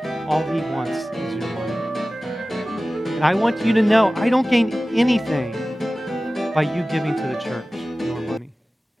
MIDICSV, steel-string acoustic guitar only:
0, 0, Header, 1, 2, 480
1, 0, Start_track
1, 0, Key_signature, 1, "major"
1, 0, Tempo, 274977
1, 1004, Time_signature, 4, 2, 24, 8
1, 14618, End_track
2, 0, Start_track
2, 0, Title_t, "Steel-string acoustic guitar"
2, 0, Program_c, 0, 25
2, 62, Note_on_c, 0, 55, 60
2, 73, Note_on_c, 0, 59, 64
2, 79, Note_on_c, 0, 64, 61
2, 79, Note_on_c, 0, 67, 74
2, 379, Note_off_c, 0, 55, 0
2, 384, Note_off_c, 0, 59, 0
2, 387, Note_off_c, 0, 64, 0
2, 388, Note_off_c, 0, 67, 0
2, 536, Note_on_c, 0, 55, 83
2, 540, Note_on_c, 0, 59, 82
2, 549, Note_on_c, 0, 64, 85
2, 552, Note_on_c, 0, 67, 86
2, 712, Note_off_c, 0, 55, 0
2, 714, Note_off_c, 0, 59, 0
2, 719, Note_off_c, 0, 64, 0
2, 720, Note_off_c, 0, 67, 0
2, 796, Note_on_c, 0, 67, 52
2, 817, Note_on_c, 0, 64, 47
2, 834, Note_on_c, 0, 59, 43
2, 992, Note_off_c, 0, 67, 0
2, 996, Note_off_c, 0, 59, 0
2, 1002, Note_off_c, 0, 64, 0
2, 1006, Note_on_c, 0, 49, 68
2, 1010, Note_on_c, 0, 52, 59
2, 1016, Note_on_c, 0, 59, 67
2, 1020, Note_on_c, 0, 61, 65
2, 1026, Note_on_c, 0, 67, 74
2, 1331, Note_off_c, 0, 49, 0
2, 1333, Note_off_c, 0, 52, 0
2, 1336, Note_off_c, 0, 59, 0
2, 1338, Note_off_c, 0, 61, 0
2, 1341, Note_off_c, 0, 67, 0
2, 1485, Note_on_c, 0, 49, 86
2, 1488, Note_on_c, 0, 52, 86
2, 1501, Note_on_c, 0, 59, 86
2, 1510, Note_on_c, 0, 61, 90
2, 1510, Note_on_c, 0, 67, 90
2, 1667, Note_off_c, 0, 49, 0
2, 1669, Note_off_c, 0, 52, 0
2, 1675, Note_off_c, 0, 59, 0
2, 1679, Note_off_c, 0, 67, 0
2, 1680, Note_off_c, 0, 61, 0
2, 1975, Note_on_c, 0, 49, 58
2, 1977, Note_on_c, 0, 52, 64
2, 1988, Note_on_c, 0, 58, 63
2, 1994, Note_on_c, 0, 66, 70
2, 1995, Note_on_c, 0, 61, 71
2, 2296, Note_off_c, 0, 49, 0
2, 2297, Note_off_c, 0, 52, 0
2, 2303, Note_off_c, 0, 58, 0
2, 2306, Note_off_c, 0, 61, 0
2, 2306, Note_off_c, 0, 66, 0
2, 2452, Note_on_c, 0, 49, 86
2, 2464, Note_on_c, 0, 52, 86
2, 2465, Note_on_c, 0, 58, 86
2, 2472, Note_on_c, 0, 61, 82
2, 2481, Note_on_c, 0, 66, 88
2, 2631, Note_off_c, 0, 49, 0
2, 2637, Note_off_c, 0, 52, 0
2, 2638, Note_off_c, 0, 58, 0
2, 2641, Note_off_c, 0, 61, 0
2, 2645, Note_off_c, 0, 66, 0
2, 2717, Note_on_c, 0, 66, 60
2, 2734, Note_on_c, 0, 61, 50
2, 2760, Note_on_c, 0, 58, 46
2, 2913, Note_off_c, 0, 66, 0
2, 2920, Note_on_c, 0, 47, 65
2, 2922, Note_off_c, 0, 61, 0
2, 2929, Note_off_c, 0, 58, 0
2, 2932, Note_on_c, 0, 54, 64
2, 2936, Note_on_c, 0, 57, 67
2, 2939, Note_on_c, 0, 66, 66
2, 2942, Note_on_c, 0, 62, 65
2, 3249, Note_off_c, 0, 47, 0
2, 3255, Note_off_c, 0, 54, 0
2, 3257, Note_off_c, 0, 57, 0
2, 3259, Note_off_c, 0, 66, 0
2, 3260, Note_off_c, 0, 62, 0
2, 3399, Note_on_c, 0, 47, 87
2, 3406, Note_on_c, 0, 54, 90
2, 3410, Note_on_c, 0, 57, 90
2, 3417, Note_on_c, 0, 62, 86
2, 3425, Note_on_c, 0, 66, 94
2, 3585, Note_off_c, 0, 47, 0
2, 3589, Note_off_c, 0, 54, 0
2, 3591, Note_off_c, 0, 57, 0
2, 3594, Note_off_c, 0, 62, 0
2, 3598, Note_off_c, 0, 66, 0
2, 3865, Note_on_c, 0, 47, 65
2, 3879, Note_on_c, 0, 57, 70
2, 3881, Note_on_c, 0, 54, 69
2, 3891, Note_on_c, 0, 62, 71
2, 3892, Note_on_c, 0, 66, 65
2, 4202, Note_off_c, 0, 47, 0
2, 4209, Note_off_c, 0, 57, 0
2, 4210, Note_off_c, 0, 54, 0
2, 4215, Note_off_c, 0, 62, 0
2, 4216, Note_off_c, 0, 66, 0
2, 4360, Note_on_c, 0, 47, 85
2, 4370, Note_on_c, 0, 54, 78
2, 4375, Note_on_c, 0, 62, 99
2, 4378, Note_on_c, 0, 57, 79
2, 4379, Note_on_c, 0, 66, 90
2, 4546, Note_off_c, 0, 47, 0
2, 4551, Note_off_c, 0, 54, 0
2, 4554, Note_off_c, 0, 62, 0
2, 4555, Note_off_c, 0, 57, 0
2, 4556, Note_off_c, 0, 66, 0
2, 4655, Note_on_c, 0, 66, 55
2, 4676, Note_on_c, 0, 62, 56
2, 4693, Note_on_c, 0, 57, 44
2, 4843, Note_off_c, 0, 66, 0
2, 4851, Note_on_c, 0, 52, 68
2, 4853, Note_off_c, 0, 62, 0
2, 4857, Note_off_c, 0, 57, 0
2, 4864, Note_on_c, 0, 59, 57
2, 4871, Note_on_c, 0, 62, 66
2, 4876, Note_on_c, 0, 68, 70
2, 5176, Note_off_c, 0, 52, 0
2, 5182, Note_off_c, 0, 59, 0
2, 5186, Note_off_c, 0, 62, 0
2, 5188, Note_off_c, 0, 68, 0
2, 5330, Note_on_c, 0, 52, 86
2, 5333, Note_on_c, 0, 59, 91
2, 5346, Note_on_c, 0, 62, 85
2, 5355, Note_on_c, 0, 68, 87
2, 5511, Note_off_c, 0, 52, 0
2, 5513, Note_off_c, 0, 59, 0
2, 5519, Note_off_c, 0, 62, 0
2, 5524, Note_off_c, 0, 68, 0
2, 5817, Note_on_c, 0, 52, 60
2, 5821, Note_on_c, 0, 59, 64
2, 5831, Note_on_c, 0, 62, 65
2, 5839, Note_on_c, 0, 68, 72
2, 6139, Note_off_c, 0, 52, 0
2, 6141, Note_off_c, 0, 59, 0
2, 6146, Note_off_c, 0, 62, 0
2, 6149, Note_off_c, 0, 68, 0
2, 6277, Note_on_c, 0, 52, 85
2, 6287, Note_on_c, 0, 59, 82
2, 6293, Note_on_c, 0, 62, 88
2, 6296, Note_on_c, 0, 68, 89
2, 6465, Note_off_c, 0, 52, 0
2, 6470, Note_off_c, 0, 59, 0
2, 6473, Note_off_c, 0, 62, 0
2, 6474, Note_off_c, 0, 68, 0
2, 6561, Note_on_c, 0, 68, 63
2, 6577, Note_on_c, 0, 62, 55
2, 6593, Note_on_c, 0, 59, 48
2, 6750, Note_on_c, 0, 52, 60
2, 6751, Note_off_c, 0, 59, 0
2, 6756, Note_on_c, 0, 55, 59
2, 6757, Note_off_c, 0, 68, 0
2, 6758, Note_on_c, 0, 60, 66
2, 6762, Note_off_c, 0, 62, 0
2, 6769, Note_on_c, 0, 64, 70
2, 6772, Note_on_c, 0, 69, 68
2, 7085, Note_off_c, 0, 52, 0
2, 7088, Note_off_c, 0, 55, 0
2, 7089, Note_off_c, 0, 60, 0
2, 7094, Note_off_c, 0, 64, 0
2, 7096, Note_off_c, 0, 69, 0
2, 7252, Note_on_c, 0, 52, 79
2, 7257, Note_on_c, 0, 55, 87
2, 7263, Note_on_c, 0, 60, 96
2, 7272, Note_on_c, 0, 64, 90
2, 7279, Note_on_c, 0, 69, 88
2, 7432, Note_off_c, 0, 52, 0
2, 7435, Note_off_c, 0, 55, 0
2, 7438, Note_off_c, 0, 60, 0
2, 7442, Note_off_c, 0, 64, 0
2, 7446, Note_off_c, 0, 69, 0
2, 7736, Note_on_c, 0, 52, 63
2, 7748, Note_on_c, 0, 55, 65
2, 7751, Note_on_c, 0, 64, 70
2, 7753, Note_on_c, 0, 60, 68
2, 7762, Note_on_c, 0, 69, 64
2, 8058, Note_off_c, 0, 52, 0
2, 8064, Note_off_c, 0, 55, 0
2, 8066, Note_off_c, 0, 64, 0
2, 8067, Note_off_c, 0, 60, 0
2, 8071, Note_off_c, 0, 69, 0
2, 8216, Note_on_c, 0, 52, 94
2, 8227, Note_on_c, 0, 55, 91
2, 8232, Note_on_c, 0, 60, 89
2, 8235, Note_on_c, 0, 64, 90
2, 8242, Note_on_c, 0, 69, 99
2, 8394, Note_off_c, 0, 52, 0
2, 8400, Note_off_c, 0, 55, 0
2, 8402, Note_off_c, 0, 60, 0
2, 8404, Note_off_c, 0, 64, 0
2, 8407, Note_off_c, 0, 69, 0
2, 8501, Note_on_c, 0, 69, 63
2, 8520, Note_on_c, 0, 64, 58
2, 8532, Note_on_c, 0, 60, 47
2, 8686, Note_off_c, 0, 69, 0
2, 8688, Note_off_c, 0, 60, 0
2, 8696, Note_off_c, 0, 64, 0
2, 8699, Note_on_c, 0, 50, 58
2, 8703, Note_on_c, 0, 57, 62
2, 8709, Note_on_c, 0, 60, 65
2, 8712, Note_on_c, 0, 66, 64
2, 8723, Note_on_c, 0, 69, 66
2, 9019, Note_off_c, 0, 50, 0
2, 9021, Note_off_c, 0, 57, 0
2, 9024, Note_off_c, 0, 60, 0
2, 9026, Note_off_c, 0, 66, 0
2, 9031, Note_off_c, 0, 69, 0
2, 9171, Note_on_c, 0, 50, 92
2, 9184, Note_on_c, 0, 57, 91
2, 9187, Note_on_c, 0, 60, 95
2, 9195, Note_on_c, 0, 69, 102
2, 9198, Note_on_c, 0, 66, 86
2, 9351, Note_off_c, 0, 50, 0
2, 9358, Note_off_c, 0, 57, 0
2, 9360, Note_off_c, 0, 60, 0
2, 9363, Note_off_c, 0, 69, 0
2, 9365, Note_off_c, 0, 66, 0
2, 9648, Note_on_c, 0, 50, 72
2, 9661, Note_on_c, 0, 57, 70
2, 9663, Note_on_c, 0, 66, 78
2, 9664, Note_on_c, 0, 60, 75
2, 9669, Note_on_c, 0, 69, 78
2, 9973, Note_off_c, 0, 50, 0
2, 9979, Note_off_c, 0, 57, 0
2, 9980, Note_off_c, 0, 66, 0
2, 9981, Note_off_c, 0, 60, 0
2, 9984, Note_off_c, 0, 69, 0
2, 10129, Note_on_c, 0, 50, 95
2, 10135, Note_on_c, 0, 57, 90
2, 10135, Note_on_c, 0, 60, 99
2, 10143, Note_on_c, 0, 66, 90
2, 10144, Note_on_c, 0, 69, 92
2, 10310, Note_off_c, 0, 50, 0
2, 10313, Note_off_c, 0, 57, 0
2, 10313, Note_off_c, 0, 60, 0
2, 10317, Note_off_c, 0, 66, 0
2, 10318, Note_off_c, 0, 69, 0
2, 10398, Note_on_c, 0, 69, 68
2, 10426, Note_on_c, 0, 66, 53
2, 10436, Note_on_c, 0, 60, 55
2, 10593, Note_off_c, 0, 69, 0
2, 10593, Note_on_c, 0, 55, 62
2, 10595, Note_off_c, 0, 60, 0
2, 10602, Note_on_c, 0, 59, 69
2, 10603, Note_off_c, 0, 66, 0
2, 10610, Note_on_c, 0, 64, 70
2, 10620, Note_on_c, 0, 67, 70
2, 10925, Note_off_c, 0, 55, 0
2, 10930, Note_off_c, 0, 59, 0
2, 10934, Note_off_c, 0, 64, 0
2, 10939, Note_off_c, 0, 67, 0
2, 11085, Note_on_c, 0, 55, 90
2, 11094, Note_on_c, 0, 59, 88
2, 11101, Note_on_c, 0, 64, 98
2, 11106, Note_on_c, 0, 67, 112
2, 11267, Note_off_c, 0, 55, 0
2, 11272, Note_off_c, 0, 59, 0
2, 11276, Note_off_c, 0, 64, 0
2, 11278, Note_off_c, 0, 67, 0
2, 11556, Note_on_c, 0, 55, 76
2, 11570, Note_on_c, 0, 59, 70
2, 11573, Note_on_c, 0, 64, 75
2, 11580, Note_on_c, 0, 67, 79
2, 11886, Note_off_c, 0, 55, 0
2, 11893, Note_off_c, 0, 59, 0
2, 11895, Note_off_c, 0, 64, 0
2, 11898, Note_off_c, 0, 67, 0
2, 12032, Note_on_c, 0, 55, 90
2, 12038, Note_on_c, 0, 59, 85
2, 12046, Note_on_c, 0, 64, 111
2, 12056, Note_on_c, 0, 67, 94
2, 12220, Note_off_c, 0, 55, 0
2, 12224, Note_off_c, 0, 59, 0
2, 12228, Note_off_c, 0, 64, 0
2, 12232, Note_off_c, 0, 67, 0
2, 12319, Note_on_c, 0, 67, 66
2, 12342, Note_on_c, 0, 64, 54
2, 12361, Note_on_c, 0, 59, 56
2, 12504, Note_on_c, 0, 47, 74
2, 12505, Note_off_c, 0, 59, 0
2, 12511, Note_off_c, 0, 64, 0
2, 12512, Note_on_c, 0, 57, 73
2, 12513, Note_off_c, 0, 67, 0
2, 12516, Note_on_c, 0, 53, 62
2, 12518, Note_on_c, 0, 62, 71
2, 12531, Note_on_c, 0, 69, 74
2, 12840, Note_off_c, 0, 47, 0
2, 12844, Note_off_c, 0, 57, 0
2, 12846, Note_off_c, 0, 53, 0
2, 12847, Note_off_c, 0, 62, 0
2, 12853, Note_off_c, 0, 69, 0
2, 12984, Note_on_c, 0, 47, 95
2, 12995, Note_on_c, 0, 53, 92
2, 13001, Note_on_c, 0, 57, 91
2, 13004, Note_on_c, 0, 62, 92
2, 13011, Note_on_c, 0, 69, 98
2, 13176, Note_off_c, 0, 47, 0
2, 13181, Note_off_c, 0, 53, 0
2, 13184, Note_off_c, 0, 57, 0
2, 13186, Note_off_c, 0, 62, 0
2, 13190, Note_off_c, 0, 69, 0
2, 13480, Note_on_c, 0, 52, 72
2, 13488, Note_on_c, 0, 59, 75
2, 13496, Note_on_c, 0, 62, 73
2, 13500, Note_on_c, 0, 68, 72
2, 13807, Note_off_c, 0, 52, 0
2, 13812, Note_off_c, 0, 59, 0
2, 13816, Note_off_c, 0, 62, 0
2, 13817, Note_off_c, 0, 68, 0
2, 13948, Note_on_c, 0, 52, 83
2, 13955, Note_on_c, 0, 59, 89
2, 13963, Note_on_c, 0, 62, 102
2, 13970, Note_on_c, 0, 68, 88
2, 14138, Note_off_c, 0, 52, 0
2, 14141, Note_off_c, 0, 59, 0
2, 14145, Note_off_c, 0, 62, 0
2, 14149, Note_off_c, 0, 68, 0
2, 14230, Note_on_c, 0, 68, 63
2, 14249, Note_on_c, 0, 62, 57
2, 14264, Note_on_c, 0, 59, 57
2, 14428, Note_off_c, 0, 68, 0
2, 14438, Note_off_c, 0, 62, 0
2, 14441, Note_on_c, 0, 52, 60
2, 14445, Note_off_c, 0, 59, 0
2, 14449, Note_on_c, 0, 55, 59
2, 14453, Note_on_c, 0, 60, 62
2, 14456, Note_on_c, 0, 64, 65
2, 14466, Note_on_c, 0, 69, 67
2, 14618, Note_off_c, 0, 52, 0
2, 14618, Note_off_c, 0, 55, 0
2, 14618, Note_off_c, 0, 60, 0
2, 14618, Note_off_c, 0, 64, 0
2, 14618, Note_off_c, 0, 69, 0
2, 14618, End_track
0, 0, End_of_file